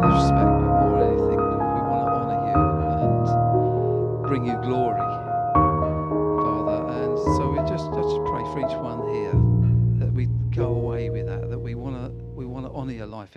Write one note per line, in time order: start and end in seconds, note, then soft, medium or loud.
0.03 2.51 C#2 medium
0.03 0.33 D#6 medium
0.23 0.53 F5 soft
0.41 1.03 G#2 soft
0.41 0.60 D#5 soft
0.62 0.92 F5 soft
0.81 1.46 D#4 soft
0.81 1.12 G#4 soft
1.00 1.20 A#4 soft
1.20 1.53 G#4 soft
1.38 1.74 D#6 soft
1.60 1.97 G#5 soft
1.85 2.21 F5 soft
2.07 2.45 D#6 soft
2.30 2.54 F5 soft
2.55 5.50 D#2 soft
2.55 2.94 D#6 medium
2.80 3.18 F5 soft
3.02 3.80 A#2 soft
3.02 3.27 D#5 soft
3.27 3.66 F5 soft
3.52 4.29 D#4 soft
3.52 3.90 F#4 soft
3.77 4.00 G#4 soft
3.99 4.38 F#4 soft
4.24 4.63 D#6 soft
4.48 4.89 F#5 soft
4.73 5.16 F5 soft
5.00 5.43 D#6 soft
5.27 5.54 F5 soft
5.55 7.21 D#2 soft
5.55 5.99 C#6 medium
5.82 6.27 D#5 soft
6.11 7.02 D#4 soft
6.11 6.55 G#4 soft
6.38 6.84 C#6 soft
6.67 7.13 D#5 soft
6.96 7.25 G#4 soft
7.26 9.28 D#2 soft
7.26 7.75 B5 soft
7.58 8.09 E5 soft
7.92 8.47 G#4 soft
8.26 8.85 B5 soft
8.63 9.19 E5 soft
8.99 9.32 G#4 soft
9.32 13.11 D#1 soft
9.32 13.11 A#1 soft
10.58 13.11 F4 soft
10.58 13.11 A#4 soft
10.62 13.11 D#5 soft